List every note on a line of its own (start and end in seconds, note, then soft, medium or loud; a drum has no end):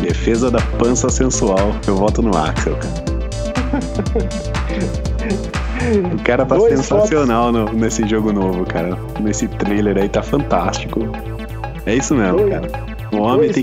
0.00 6.01 G3 medium
0.00 6.00 C4 medium
0.00 6.01 E4 medium
0.00 6.03 E4 medium
0.00 2.07 A4 medium
0.00 6.05 A4 medium
0.00 6.05 D5 medium
0.00 6.05 G5 medium
0.09 0.25 A2 medium
0.09 kick loud
0.09 closed hi-hat medium
0.23 0.32 C3 medium
0.34 0.44 A1 loud
0.34 0.39 E3 medium
0.34 mid tom medium
0.34 open hi-hat loud
0.48 0.64 A1 medium
0.48 0.57 A2 medium
0.48 closed hi-hat soft
0.59 0.67 A3 medium
0.59 kick loud
0.59 clap loud
0.59 closed hi-hat medium
0.73 0.82 A2 medium
0.73 1.31 A3 medium
0.73 1.31 E4 medium
0.73 1.31 G4 medium
0.73 1.31 C5 medium
0.84 1.02 A1 medium
0.84 0.91 A3 loud
0.84 mid tom loud
0.84 open hi-hat medium
0.97 1.10 A2 medium
0.97 closed hi-hat soft
1.09 1.20 C3 medium
1.09 kick loud
1.09 closed hi-hat medium
1.22 1.26 E3 medium
1.33 1.51 G1 medium
1.33 1.45 A2 medium
1.33 1.46 A3 medium
1.33 1.46 E4 medium
1.33 1.46 G4 medium
1.33 1.46 C5 medium
1.33 open hi-hat loud
1.47 1.53 A3 medium
1.47 closed hi-hat medium
1.58 1.69 A2 medium
1.58 kick loud
1.58 clap loud
1.58 closed hi-hat medium
1.72 1.78 A3 loud
1.83 2.01 A1 medium
1.83 1.98 A2 medium
1.83 open hi-hat medium
1.97 2.06 C3 medium
1.97 closed hi-hat soft
2.08 2.12 E3 medium
2.08 6.03 D5 medium
2.08 kick loud
2.08 closed hi-hat medium
2.21 2.31 A2 medium
2.33 2.42 A1 loud
2.33 2.40 A3 medium
2.33 open hi-hat loud
2.46 2.63 A1 medium
2.46 2.55 A2 medium
2.46 closed hi-hat medium
2.57 2.65 A3 loud
2.57 kick loud
2.57 clap loud
2.57 closed hi-hat medium
2.71 2.84 A2 medium
2.71 2.89 A3 medium
2.71 2.89 E4 medium
2.71 2.89 G4 medium
2.71 2.89 C5 medium
2.82 3.00 A1 medium
2.82 2.93 C3 medium
2.82 mid tom medium
2.82 open hi-hat medium
2.96 2.99 E3 medium
2.96 closed hi-hat medium
3.07 3.18 A2 medium
3.07 3.20 A3 medium
3.07 3.20 E4 medium
3.07 3.20 G4 medium
3.07 3.20 C5 loud
3.07 kick loud
3.07 closed hi-hat medium
3.20 3.27 A3 medium
3.32 3.50 G1 medium
3.32 3.43 A2 medium
3.32 open hi-hat loud
3.45 3.51 A3 loud
3.45 closed hi-hat medium
3.56 3.72 A2 medium
3.56 kick loud
3.56 clap loud
3.56 closed hi-hat medium
3.70 3.79 C3 medium
3.81 3.99 A1 medium
3.81 3.86 E3 medium
3.81 open hi-hat medium
3.95 4.04 A2 medium
3.95 closed hi-hat medium
3.95 mid tom medium
4.06 4.14 A3 medium
4.06 kick loud
4.06 closed hi-hat medium
4.20 4.29 A2 medium
4.20 closed hi-hat soft
4.20 mid tom medium
4.31 4.40 A1 loud
4.31 4.38 A3 loud
4.31 mid tom medium
4.31 open hi-hat loud
4.44 4.61 A1 medium
4.44 4.57 A2 medium
4.44 closed hi-hat medium
4.55 4.67 C3 medium
4.55 kick loud
4.55 clap loud
4.55 closed hi-hat medium
4.69 4.73 E3 medium
4.69 5.27 A3 medium
4.69 5.27 E4 medium
4.69 5.27 G4 medium
4.69 5.27 C5 medium
4.69 closed hi-hat soft
4.81 4.98 A1 medium
4.81 4.92 A2 medium
4.81 mid tom medium
4.81 open hi-hat medium
4.94 5.00 A3 medium
4.94 kick medium
4.94 closed hi-hat medium
5.05 5.17 A2 medium
5.05 kick loud
5.05 closed hi-hat medium
5.19 5.25 A3 loud
5.19 closed hi-hat soft
5.30 5.48 A1 loud
5.30 5.41 A2 medium
5.30 5.43 A3 medium
5.30 5.43 E4 medium
5.30 5.43 G4 medium
5.30 5.43 C5 medium
5.30 open hi-hat loud
5.44 5.50 E3 medium
5.44 closed hi-hat medium
5.55 5.62 B2 medium
5.55 kick loud
5.55 clap loud
5.55 closed hi-hat medium
5.69 5.78 A3 medium
5.80 5.97 E2 loud
5.80 5.87 D3 loud
5.80 open hi-hat medium
5.93 6.00 G3 medium
5.93 closed hi-hat medium
6.04 12.99 A1 medium
6.04 6.16 A2 medium
6.04 12.95 G3 medium
6.04 12.95 C4 medium
6.04 12.99 E4 medium
6.04 12.95 E4 medium
6.04 12.95 A4 medium
6.04 cowbell medium
6.18 6.24 A3 medium
6.23 12.99 D5 medium
6.29 6.44 A2 medium
6.43 6.52 C3 medium
6.43 cowbell soft
6.54 6.59 E3 medium
6.60 12.99 A4 medium
6.67 6.77 A2 medium
6.67 6.86 A3 medium
6.67 6.86 E4 medium
6.67 6.86 G4 medium
6.67 6.86 C5 medium
6.79 6.86 A3 medium
6.79 cowbell medium
6.85 12.99 G5 medium
6.92 7.02 A2 medium
7.04 7.11 A3 medium
7.04 7.16 A3 medium
7.04 7.16 E4 medium
7.04 7.16 G4 medium
7.04 7.16 C5 medium
7.17 7.30 A2 medium
7.17 cowbell soft
7.28 7.40 C3 medium
7.42 7.46 E3 medium
7.53 7.64 A2 medium
7.67 7.73 A3 medium
7.67 cowbell medium
7.78 7.89 A2 medium
7.92 7.98 A3 medium
8.03 8.18 A2 medium
8.03 cowbell soft
8.16 8.26 C3 medium
8.28 8.32 E3 medium
8.41 8.50 A2 medium
8.41 cowbell soft
8.52 8.60 A3 medium
8.66 8.75 A2 medium
8.66 9.24 A3 medium
8.66 9.24 E4 medium
8.66 9.24 G4 medium
8.66 9.24 C5 medium
8.77 8.85 A3 medium
8.77 cowbell medium
8.91 9.04 A2 medium
9.02 9.13 C3 medium
9.16 9.19 E3 medium
9.16 cowbell soft
9.27 9.38 A2 medium
9.27 9.40 A3 medium
9.27 9.40 E4 medium
9.27 9.40 G4 medium
9.27 9.40 C5 medium
9.40 9.47 A3 medium
9.52 9.63 A2 medium
9.65 9.71 A3 loud
9.65 cowbell medium
9.76 9.92 A2 medium
9.90 9.99 C3 medium
10.01 10.06 E3 medium
10.01 cowbell medium
10.15 10.24 A2 medium
10.26 10.34 A3 medium
10.40 10.49 A2 medium
10.40 cowbell soft
10.51 10.58 A3 medium
10.64 10.77 A2 medium
10.64 10.83 A3 medium
10.64 10.83 E4 medium
10.64 10.83 G4 medium
10.64 10.83 C5 medium
10.76 10.87 C3 medium
10.76 cowbell soft
10.89 10.93 E3 medium
11.00 11.12 A2 medium
11.00 11.13 A3 medium
11.00 11.13 E4 medium
11.00 11.13 G4 medium
11.00 11.13 C5 medium
11.14 11.20 A3 medium
11.14 cowbell soft
11.25 11.36 A2 medium
11.39 11.45 A3 medium
11.50 11.65 A2 medium
11.64 11.73 C3 medium
11.64 cowbell medium
11.75 11.79 E3 medium
11.88 11.98 A2 medium
12.00 12.07 A3 medium
12.00 cowbell medium
12.13 12.22 A2 medium
12.24 12.32 A3 loud
12.38 12.51 A2 medium
12.38 cowbell soft
12.49 12.60 C3 medium
12.63 12.66 E3 medium
12.63 12.99 A3 medium
12.63 12.99 E4 medium
12.63 12.99 G4 medium
12.63 12.99 C5 medium
12.74 12.85 A2 medium
12.74 cowbell medium
12.88 12.94 A3 medium
12.99 13.10 A2 medium
13.12 13.19 A3 medium
13.24 13.39 A2 medium
13.37 13.46 C3 medium
13.48 13.53 E3 medium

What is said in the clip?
defesa da pança sensual, eu voto no Axel, cara. O cara tá Dois sensacional no- nesse jogo novo, cara. Nesse trailer aí tá fantástico. É isso mesmo, Dois- cara. O homem tem